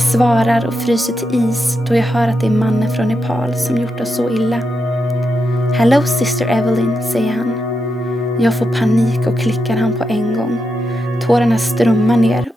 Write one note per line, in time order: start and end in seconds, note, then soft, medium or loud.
0.00 12.44 B2 medium
0.00 12.44 B3 medium
0.00 3.68 C#4 medium
0.00 2.80 A#4 medium
0.00 1.75 C#5 medium
2.14 9.87 D#5 medium
2.79 12.44 F4 medium
3.16 12.44 F#4 medium
9.64 12.44 C#5 medium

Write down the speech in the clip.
svarar och fryser till is då jag hör att det är mannen från Nepal som gjort oss så illa. Hello sister Evelyn, säger han. Jag får panik och klickar han på en gång. Tårarna strömmar ner